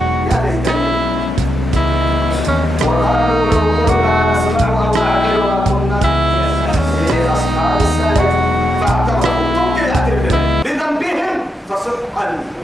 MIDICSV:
0, 0, Header, 1, 5, 480
1, 0, Start_track
1, 0, Key_signature, 4, "major"
1, 0, Tempo, 714286
1, 1163, Time_signature, 6, 3, 24, 8
1, 7140, End_track
2, 0, Start_track
2, 0, Title_t, "Tenor saxophone"
2, 0, Program_c, 0, 66
2, 0, Note_on_c, 0, 66, 91
2, 211, Note_off_c, 0, 66, 0
2, 458, Note_on_c, 0, 64, 94
2, 904, Note_off_c, 0, 64, 0
2, 1184, Note_on_c, 0, 64, 82
2, 1627, Note_off_c, 0, 64, 0
2, 1667, Note_on_c, 0, 61, 72
2, 1769, Note_off_c, 0, 61, 0
2, 1900, Note_on_c, 0, 63, 81
2, 2614, Note_on_c, 0, 66, 102
2, 2624, Note_off_c, 0, 63, 0
2, 3089, Note_off_c, 0, 66, 0
2, 3335, Note_on_c, 0, 64, 90
2, 3782, Note_off_c, 0, 64, 0
2, 4059, Note_on_c, 0, 64, 93
2, 4457, Note_off_c, 0, 64, 0
2, 4486, Note_on_c, 0, 63, 51
2, 4541, Note_on_c, 0, 61, 71
2, 4551, Note_off_c, 0, 63, 0
2, 4786, Note_on_c, 0, 63, 82
2, 4797, Note_off_c, 0, 61, 0
2, 5502, Note_on_c, 0, 66, 91
2, 5512, Note_off_c, 0, 63, 0
2, 5972, Note_off_c, 0, 66, 0
2, 6216, Note_on_c, 0, 64, 90
2, 6663, Note_off_c, 0, 64, 0
2, 6940, Note_on_c, 0, 64, 90
2, 7140, Note_off_c, 0, 64, 0
2, 7140, End_track
3, 0, Start_track
3, 0, Title_t, "Tine electric piano"
3, 0, Program_c, 1, 4
3, 0, Control_c, 1, 64, 127
3, 0, Note_on_c, 1, 54, 65
3, 0, Note_on_c, 1, 56, 57
3, 0, Note_on_c, 1, 59, 57
3, 0, Note_on_c, 1, 63, 73
3, 306, Note_off_c, 1, 54, 0
3, 312, Note_off_c, 1, 56, 0
3, 318, Note_off_c, 1, 59, 0
3, 325, Note_off_c, 1, 63, 0
3, 433, Note_on_c, 1, 54, 60
3, 446, Note_on_c, 1, 56, 54
3, 459, Note_on_c, 1, 59, 50
3, 469, Note_on_c, 1, 61, 60
3, 1025, Note_off_c, 1, 54, 0
3, 1032, Note_off_c, 1, 56, 0
3, 1038, Note_off_c, 1, 59, 0
3, 1044, Note_off_c, 1, 61, 0
3, 1150, Note_on_c, 1, 52, 65
3, 1163, Note_on_c, 1, 56, 66
3, 1173, Control_c, 1, 64, 0
3, 1173, Note_on_c, 1, 59, 61
3, 1186, Note_on_c, 1, 75, 70
3, 1274, Control_c, 1, 64, 127
3, 1744, Note_off_c, 1, 52, 0
3, 1751, Note_off_c, 1, 56, 0
3, 1756, Note_off_c, 1, 59, 0
3, 1762, Note_off_c, 1, 75, 0
3, 1875, Note_on_c, 1, 52, 58
3, 1886, Note_on_c, 1, 56, 56
3, 1896, Note_on_c, 1, 59, 52
3, 1909, Note_on_c, 1, 63, 66
3, 2466, Note_off_c, 1, 52, 0
3, 2472, Note_off_c, 1, 56, 0
3, 2477, Note_off_c, 1, 59, 0
3, 2484, Note_off_c, 1, 63, 0
3, 2593, Note_on_c, 1, 54, 68
3, 2604, Note_on_c, 1, 56, 63
3, 2612, Control_c, 1, 64, 0
3, 2618, Note_on_c, 1, 59, 63
3, 2628, Note_on_c, 1, 62, 63
3, 2659, Note_off_c, 1, 62, 0
3, 2674, Note_on_c, 1, 63, 79
3, 2732, Control_c, 1, 64, 127
3, 3185, Note_off_c, 1, 54, 0
3, 3191, Note_off_c, 1, 56, 0
3, 3198, Note_off_c, 1, 59, 0
3, 3226, Note_off_c, 1, 63, 0
3, 3318, Note_on_c, 1, 54, 59
3, 3330, Note_on_c, 1, 56, 54
3, 3342, Note_on_c, 1, 59, 52
3, 3354, Note_on_c, 1, 75, 63
3, 3908, Note_off_c, 1, 54, 0
3, 3914, Note_off_c, 1, 56, 0
3, 3920, Note_off_c, 1, 59, 0
3, 3926, Note_off_c, 1, 75, 0
3, 4035, Note_on_c, 1, 52, 69
3, 4044, Note_on_c, 1, 56, 61
3, 4052, Control_c, 1, 64, 0
3, 4056, Note_on_c, 1, 59, 60
3, 4068, Note_on_c, 1, 75, 78
3, 4167, Control_c, 1, 64, 127
3, 4626, Note_off_c, 1, 52, 0
3, 4631, Note_off_c, 1, 56, 0
3, 4637, Note_off_c, 1, 59, 0
3, 4643, Note_off_c, 1, 75, 0
3, 4749, Note_on_c, 1, 51, 49
3, 4765, Note_on_c, 1, 56, 49
3, 4774, Note_on_c, 1, 59, 57
3, 4786, Note_on_c, 1, 63, 66
3, 4794, Note_on_c, 1, 52, 60
3, 4800, Note_off_c, 1, 51, 0
3, 5351, Note_off_c, 1, 56, 0
3, 5356, Note_off_c, 1, 59, 0
3, 5362, Note_off_c, 1, 63, 0
3, 5366, Note_off_c, 1, 52, 0
3, 5472, Note_on_c, 1, 54, 72
3, 5484, Note_on_c, 1, 56, 67
3, 5493, Control_c, 1, 64, 0
3, 5496, Note_on_c, 1, 59, 61
3, 5507, Note_on_c, 1, 63, 77
3, 5597, Control_c, 1, 64, 127
3, 6065, Note_off_c, 1, 54, 0
3, 6071, Note_off_c, 1, 56, 0
3, 6077, Note_off_c, 1, 59, 0
3, 6083, Note_off_c, 1, 63, 0
3, 6188, Note_on_c, 1, 54, 60
3, 6201, Note_on_c, 1, 56, 51
3, 6213, Note_on_c, 1, 59, 53
3, 6225, Note_on_c, 1, 75, 66
3, 6783, Note_off_c, 1, 54, 0
3, 6790, Note_off_c, 1, 56, 0
3, 6795, Note_off_c, 1, 59, 0
3, 6802, Note_off_c, 1, 75, 0
3, 6914, Note_on_c, 1, 52, 71
3, 6925, Note_on_c, 1, 56, 65
3, 6933, Control_c, 1, 64, 0
3, 6937, Note_on_c, 1, 59, 68
3, 6950, Note_on_c, 1, 75, 79
3, 7063, Control_c, 1, 64, 127
3, 7140, Note_off_c, 1, 52, 0
3, 7140, Note_off_c, 1, 56, 0
3, 7140, Note_off_c, 1, 59, 0
3, 7140, Note_off_c, 1, 75, 0
3, 7140, End_track
4, 0, Start_track
4, 0, Title_t, "Fingered electric bass"
4, 0, Program_c, 2, 33
4, 0, Note_on_c, 2, 28, 84
4, 181, Note_off_c, 2, 28, 0
4, 220, Note_on_c, 2, 35, 69
4, 905, Note_off_c, 2, 35, 0
4, 933, Note_on_c, 2, 36, 66
4, 1144, Note_off_c, 2, 36, 0
4, 1170, Note_on_c, 2, 37, 82
4, 1620, Note_off_c, 2, 37, 0
4, 1659, Note_on_c, 2, 39, 76
4, 1868, Note_off_c, 2, 39, 0
4, 1898, Note_on_c, 2, 35, 69
4, 2344, Note_off_c, 2, 35, 0
4, 2372, Note_on_c, 2, 39, 74
4, 2584, Note_off_c, 2, 39, 0
4, 2611, Note_on_c, 2, 28, 84
4, 3060, Note_off_c, 2, 28, 0
4, 3098, Note_on_c, 2, 35, 76
4, 3784, Note_off_c, 2, 35, 0
4, 3810, Note_on_c, 2, 36, 75
4, 4023, Note_off_c, 2, 36, 0
4, 4047, Note_on_c, 2, 37, 86
4, 4499, Note_off_c, 2, 37, 0
4, 4537, Note_on_c, 2, 39, 74
4, 4747, Note_off_c, 2, 39, 0
4, 4780, Note_on_c, 2, 35, 68
4, 5225, Note_off_c, 2, 35, 0
4, 5250, Note_on_c, 2, 39, 73
4, 5463, Note_off_c, 2, 39, 0
4, 5487, Note_on_c, 2, 28, 81
4, 5938, Note_off_c, 2, 28, 0
4, 5975, Note_on_c, 2, 35, 69
4, 6662, Note_off_c, 2, 35, 0
4, 6692, Note_on_c, 2, 36, 72
4, 6904, Note_off_c, 2, 36, 0
4, 6928, Note_on_c, 2, 37, 87
4, 7140, Note_off_c, 2, 37, 0
4, 7140, End_track
5, 0, Start_track
5, 0, Title_t, "Drums"
5, 206, Note_on_c, 9, 42, 62
5, 211, Note_on_c, 9, 36, 80
5, 273, Note_off_c, 9, 42, 0
5, 279, Note_off_c, 9, 36, 0
5, 435, Note_on_c, 9, 42, 59
5, 451, Note_on_c, 9, 37, 90
5, 502, Note_off_c, 9, 42, 0
5, 518, Note_off_c, 9, 37, 0
5, 926, Note_on_c, 9, 36, 81
5, 927, Note_on_c, 9, 42, 57
5, 993, Note_off_c, 9, 36, 0
5, 994, Note_off_c, 9, 42, 0
5, 1163, Note_on_c, 9, 42, 57
5, 1164, Note_on_c, 9, 36, 85
5, 1230, Note_off_c, 9, 42, 0
5, 1231, Note_off_c, 9, 36, 0
5, 1644, Note_on_c, 9, 42, 63
5, 1711, Note_off_c, 9, 42, 0
5, 1873, Note_on_c, 9, 42, 64
5, 1889, Note_on_c, 9, 37, 84
5, 1940, Note_off_c, 9, 42, 0
5, 1957, Note_off_c, 9, 37, 0
5, 2364, Note_on_c, 9, 36, 84
5, 2364, Note_on_c, 9, 42, 63
5, 2431, Note_off_c, 9, 42, 0
5, 2432, Note_off_c, 9, 36, 0
5, 2603, Note_on_c, 9, 36, 85
5, 2603, Note_on_c, 9, 42, 68
5, 2670, Note_off_c, 9, 36, 0
5, 2670, Note_off_c, 9, 42, 0
5, 3083, Note_on_c, 9, 42, 65
5, 3089, Note_on_c, 9, 36, 74
5, 3151, Note_off_c, 9, 42, 0
5, 3156, Note_off_c, 9, 36, 0
5, 3312, Note_on_c, 9, 42, 61
5, 3329, Note_on_c, 9, 37, 87
5, 3380, Note_off_c, 9, 42, 0
5, 3396, Note_off_c, 9, 37, 0
5, 3803, Note_on_c, 9, 36, 86
5, 3805, Note_on_c, 9, 42, 59
5, 3871, Note_off_c, 9, 36, 0
5, 3872, Note_off_c, 9, 42, 0
5, 4042, Note_on_c, 9, 36, 87
5, 4042, Note_on_c, 9, 42, 65
5, 4109, Note_off_c, 9, 36, 0
5, 4109, Note_off_c, 9, 42, 0
5, 4523, Note_on_c, 9, 42, 66
5, 4529, Note_on_c, 9, 36, 73
5, 4590, Note_off_c, 9, 42, 0
5, 4596, Note_off_c, 9, 36, 0
5, 4752, Note_on_c, 9, 42, 63
5, 4769, Note_on_c, 9, 37, 90
5, 4819, Note_off_c, 9, 42, 0
5, 4836, Note_off_c, 9, 37, 0
5, 5240, Note_on_c, 9, 42, 59
5, 5242, Note_on_c, 9, 36, 88
5, 5308, Note_off_c, 9, 42, 0
5, 5310, Note_off_c, 9, 36, 0
5, 5481, Note_on_c, 9, 36, 88
5, 5481, Note_on_c, 9, 42, 58
5, 5548, Note_off_c, 9, 36, 0
5, 5548, Note_off_c, 9, 42, 0
5, 5960, Note_on_c, 9, 42, 63
5, 5968, Note_on_c, 9, 36, 73
5, 6027, Note_off_c, 9, 42, 0
5, 6035, Note_off_c, 9, 36, 0
5, 6192, Note_on_c, 9, 42, 62
5, 6209, Note_on_c, 9, 37, 90
5, 6259, Note_off_c, 9, 42, 0
5, 6276, Note_off_c, 9, 37, 0
5, 6684, Note_on_c, 9, 36, 88
5, 6685, Note_on_c, 9, 42, 58
5, 6751, Note_off_c, 9, 36, 0
5, 6752, Note_off_c, 9, 42, 0
5, 6921, Note_on_c, 9, 42, 61
5, 6922, Note_on_c, 9, 36, 86
5, 6988, Note_off_c, 9, 42, 0
5, 6989, Note_off_c, 9, 36, 0
5, 7140, End_track
0, 0, End_of_file